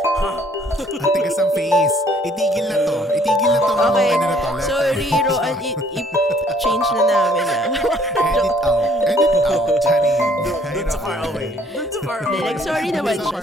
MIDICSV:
0, 0, Header, 1, 2, 480
1, 0, Start_track
1, 0, Key_signature, 0, "major"
1, 0, Tempo, 680272
1, 12, Time_signature, 6, 3, 24, 8
1, 9391, End_track
2, 0, Start_track
2, 0, Title_t, "Music box"
2, 0, Program_c, 0, 10
2, 30, Note_on_c, 0, 64, 73
2, 31, Note_on_c, 0, 84, 116
2, 37, Note_on_c, 0, 76, 85
2, 154, Note_on_c, 0, 67, 57
2, 261, Note_off_c, 0, 76, 0
2, 269, Note_on_c, 0, 76, 63
2, 334, Note_off_c, 0, 67, 0
2, 380, Note_on_c, 0, 67, 64
2, 451, Note_off_c, 0, 76, 0
2, 499, Note_on_c, 0, 76, 62
2, 567, Note_off_c, 0, 67, 0
2, 619, Note_on_c, 0, 67, 60
2, 686, Note_off_c, 0, 76, 0
2, 711, Note_off_c, 0, 84, 0
2, 717, Note_off_c, 0, 64, 0
2, 731, Note_on_c, 0, 65, 73
2, 734, Note_off_c, 0, 67, 0
2, 734, Note_on_c, 0, 83, 112
2, 743, Note_on_c, 0, 74, 83
2, 855, Note_on_c, 0, 69, 56
2, 966, Note_off_c, 0, 74, 0
2, 975, Note_on_c, 0, 74, 60
2, 1044, Note_off_c, 0, 69, 0
2, 1098, Note_on_c, 0, 69, 53
2, 1164, Note_off_c, 0, 74, 0
2, 1193, Note_off_c, 0, 83, 0
2, 1209, Note_on_c, 0, 74, 54
2, 1212, Note_on_c, 0, 81, 98
2, 1218, Note_on_c, 0, 72, 74
2, 1286, Note_off_c, 0, 69, 0
2, 1339, Note_on_c, 0, 69, 48
2, 1402, Note_off_c, 0, 74, 0
2, 1429, Note_off_c, 0, 65, 0
2, 1438, Note_off_c, 0, 72, 0
2, 1442, Note_off_c, 0, 81, 0
2, 1455, Note_off_c, 0, 69, 0
2, 1459, Note_on_c, 0, 79, 90
2, 1461, Note_on_c, 0, 67, 66
2, 1468, Note_on_c, 0, 71, 72
2, 1569, Note_off_c, 0, 71, 0
2, 1578, Note_on_c, 0, 71, 47
2, 1694, Note_on_c, 0, 74, 51
2, 1766, Note_off_c, 0, 71, 0
2, 1815, Note_on_c, 0, 71, 53
2, 1885, Note_off_c, 0, 74, 0
2, 1937, Note_on_c, 0, 74, 47
2, 2005, Note_off_c, 0, 71, 0
2, 2062, Note_on_c, 0, 71, 48
2, 2126, Note_off_c, 0, 74, 0
2, 2147, Note_off_c, 0, 79, 0
2, 2184, Note_on_c, 0, 74, 47
2, 2249, Note_off_c, 0, 71, 0
2, 2310, Note_on_c, 0, 71, 45
2, 2314, Note_on_c, 0, 81, 81
2, 2324, Note_on_c, 0, 72, 59
2, 2370, Note_off_c, 0, 74, 0
2, 2421, Note_off_c, 0, 72, 0
2, 2423, Note_off_c, 0, 81, 0
2, 2424, Note_on_c, 0, 83, 87
2, 2436, Note_on_c, 0, 74, 72
2, 2493, Note_off_c, 0, 71, 0
2, 2537, Note_off_c, 0, 74, 0
2, 2538, Note_off_c, 0, 83, 0
2, 2550, Note_on_c, 0, 71, 46
2, 2554, Note_on_c, 0, 84, 81
2, 2562, Note_on_c, 0, 76, 60
2, 2660, Note_off_c, 0, 76, 0
2, 2663, Note_off_c, 0, 84, 0
2, 2669, Note_on_c, 0, 86, 92
2, 2672, Note_on_c, 0, 74, 43
2, 2680, Note_on_c, 0, 77, 64
2, 2734, Note_off_c, 0, 71, 0
2, 2779, Note_off_c, 0, 77, 0
2, 2779, Note_on_c, 0, 71, 44
2, 2781, Note_off_c, 0, 86, 0
2, 2784, Note_off_c, 0, 74, 0
2, 2785, Note_on_c, 0, 83, 81
2, 2793, Note_on_c, 0, 74, 59
2, 2870, Note_off_c, 0, 67, 0
2, 2895, Note_off_c, 0, 74, 0
2, 2896, Note_off_c, 0, 71, 0
2, 2898, Note_off_c, 0, 83, 0
2, 2906, Note_on_c, 0, 60, 58
2, 2906, Note_on_c, 0, 84, 90
2, 2914, Note_on_c, 0, 76, 71
2, 3020, Note_on_c, 0, 72, 44
2, 3136, Note_off_c, 0, 76, 0
2, 3144, Note_on_c, 0, 76, 56
2, 3208, Note_off_c, 0, 72, 0
2, 3263, Note_on_c, 0, 72, 54
2, 3330, Note_off_c, 0, 76, 0
2, 3379, Note_on_c, 0, 76, 54
2, 3448, Note_off_c, 0, 72, 0
2, 3502, Note_on_c, 0, 67, 51
2, 3566, Note_off_c, 0, 76, 0
2, 3588, Note_off_c, 0, 84, 0
2, 3614, Note_on_c, 0, 81, 100
2, 3617, Note_on_c, 0, 76, 53
2, 3621, Note_on_c, 0, 72, 78
2, 3687, Note_off_c, 0, 67, 0
2, 3733, Note_on_c, 0, 67, 51
2, 3804, Note_off_c, 0, 76, 0
2, 3861, Note_on_c, 0, 76, 56
2, 3922, Note_off_c, 0, 67, 0
2, 3974, Note_off_c, 0, 72, 0
2, 3983, Note_on_c, 0, 72, 53
2, 4046, Note_off_c, 0, 76, 0
2, 4100, Note_on_c, 0, 67, 51
2, 4166, Note_off_c, 0, 72, 0
2, 4213, Note_on_c, 0, 76, 53
2, 4284, Note_off_c, 0, 67, 0
2, 4299, Note_off_c, 0, 81, 0
2, 4304, Note_off_c, 0, 60, 0
2, 4329, Note_off_c, 0, 76, 0
2, 4335, Note_on_c, 0, 69, 62
2, 4335, Note_on_c, 0, 83, 86
2, 4343, Note_on_c, 0, 74, 68
2, 4449, Note_on_c, 0, 72, 52
2, 4567, Note_on_c, 0, 77, 56
2, 4637, Note_off_c, 0, 72, 0
2, 4667, Note_off_c, 0, 74, 0
2, 4673, Note_off_c, 0, 83, 0
2, 4685, Note_on_c, 0, 72, 56
2, 4686, Note_on_c, 0, 84, 108
2, 4692, Note_on_c, 0, 76, 78
2, 4756, Note_off_c, 0, 77, 0
2, 4799, Note_off_c, 0, 76, 0
2, 4804, Note_off_c, 0, 84, 0
2, 4804, Note_on_c, 0, 86, 114
2, 4811, Note_on_c, 0, 77, 92
2, 4874, Note_off_c, 0, 72, 0
2, 4918, Note_off_c, 0, 77, 0
2, 4922, Note_off_c, 0, 86, 0
2, 4925, Note_on_c, 0, 72, 58
2, 4930, Note_on_c, 0, 83, 112
2, 4939, Note_on_c, 0, 74, 79
2, 5039, Note_on_c, 0, 84, 119
2, 5041, Note_off_c, 0, 74, 0
2, 5043, Note_on_c, 0, 77, 85
2, 5045, Note_off_c, 0, 83, 0
2, 5114, Note_off_c, 0, 72, 0
2, 5161, Note_on_c, 0, 72, 62
2, 5272, Note_off_c, 0, 77, 0
2, 5281, Note_on_c, 0, 77, 67
2, 5351, Note_off_c, 0, 72, 0
2, 5397, Note_on_c, 0, 72, 59
2, 5471, Note_off_c, 0, 77, 0
2, 5512, Note_on_c, 0, 77, 58
2, 5589, Note_off_c, 0, 72, 0
2, 5640, Note_on_c, 0, 72, 65
2, 5706, Note_off_c, 0, 77, 0
2, 5727, Note_off_c, 0, 84, 0
2, 5733, Note_off_c, 0, 69, 0
2, 5758, Note_off_c, 0, 72, 0
2, 5761, Note_on_c, 0, 69, 80
2, 5763, Note_on_c, 0, 84, 127
2, 5770, Note_on_c, 0, 77, 93
2, 5883, Note_on_c, 0, 74, 60
2, 5985, Note_off_c, 0, 77, 0
2, 5993, Note_on_c, 0, 77, 65
2, 6071, Note_off_c, 0, 74, 0
2, 6107, Note_on_c, 0, 74, 68
2, 6186, Note_off_c, 0, 77, 0
2, 6233, Note_on_c, 0, 77, 70
2, 6303, Note_off_c, 0, 74, 0
2, 6354, Note_on_c, 0, 74, 59
2, 6426, Note_off_c, 0, 77, 0
2, 6450, Note_off_c, 0, 84, 0
2, 6456, Note_off_c, 0, 69, 0
2, 6471, Note_on_c, 0, 67, 79
2, 6472, Note_off_c, 0, 74, 0
2, 6473, Note_on_c, 0, 83, 124
2, 6480, Note_on_c, 0, 74, 89
2, 6586, Note_off_c, 0, 74, 0
2, 6594, Note_on_c, 0, 74, 59
2, 6711, Note_on_c, 0, 77, 62
2, 6788, Note_off_c, 0, 74, 0
2, 6834, Note_on_c, 0, 74, 54
2, 6907, Note_off_c, 0, 77, 0
2, 6937, Note_off_c, 0, 83, 0
2, 6956, Note_off_c, 0, 74, 0
2, 6956, Note_on_c, 0, 77, 56
2, 6957, Note_on_c, 0, 83, 100
2, 6964, Note_on_c, 0, 74, 78
2, 7073, Note_off_c, 0, 74, 0
2, 7081, Note_on_c, 0, 74, 47
2, 7151, Note_off_c, 0, 77, 0
2, 7177, Note_off_c, 0, 67, 0
2, 7190, Note_off_c, 0, 83, 0
2, 7193, Note_on_c, 0, 60, 63
2, 7195, Note_on_c, 0, 84, 89
2, 7202, Note_off_c, 0, 74, 0
2, 7206, Note_on_c, 0, 76, 64
2, 7323, Note_on_c, 0, 72, 48
2, 7428, Note_off_c, 0, 76, 0
2, 7436, Note_on_c, 0, 76, 52
2, 7516, Note_off_c, 0, 72, 0
2, 7564, Note_on_c, 0, 72, 50
2, 7633, Note_off_c, 0, 76, 0
2, 7684, Note_on_c, 0, 76, 46
2, 7758, Note_off_c, 0, 72, 0
2, 7805, Note_on_c, 0, 67, 43
2, 7879, Note_off_c, 0, 76, 0
2, 7897, Note_off_c, 0, 84, 0
2, 7921, Note_on_c, 0, 76, 44
2, 8000, Note_off_c, 0, 67, 0
2, 8048, Note_on_c, 0, 67, 45
2, 8118, Note_off_c, 0, 76, 0
2, 8171, Note_on_c, 0, 76, 50
2, 8242, Note_off_c, 0, 67, 0
2, 8288, Note_on_c, 0, 72, 45
2, 8364, Note_off_c, 0, 76, 0
2, 8411, Note_on_c, 0, 67, 45
2, 8483, Note_off_c, 0, 72, 0
2, 8530, Note_on_c, 0, 76, 41
2, 8605, Note_off_c, 0, 67, 0
2, 8621, Note_off_c, 0, 60, 0
2, 8649, Note_on_c, 0, 86, 102
2, 8652, Note_off_c, 0, 76, 0
2, 8653, Note_on_c, 0, 60, 60
2, 8765, Note_on_c, 0, 79, 46
2, 8888, Note_on_c, 0, 76, 53
2, 8961, Note_off_c, 0, 79, 0
2, 8999, Note_on_c, 0, 79, 52
2, 9082, Note_off_c, 0, 76, 0
2, 9119, Note_on_c, 0, 76, 50
2, 9197, Note_off_c, 0, 79, 0
2, 9233, Note_on_c, 0, 67, 51
2, 9317, Note_off_c, 0, 76, 0
2, 9341, Note_off_c, 0, 86, 0
2, 9353, Note_on_c, 0, 76, 51
2, 9354, Note_on_c, 0, 84, 77
2, 9391, Note_off_c, 0, 60, 0
2, 9391, Note_off_c, 0, 67, 0
2, 9391, Note_off_c, 0, 76, 0
2, 9391, Note_off_c, 0, 84, 0
2, 9391, End_track
0, 0, End_of_file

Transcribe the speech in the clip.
Ha? Ang tigas ang face. Itigil na to. Itigil na to. Okay, ano na to. letter. sorry, Roan. I- I-change na namin ah. Edit out. Edit out. Charing. Doon Hi, sa far away. Doon sa far away. like, sorry naman siya.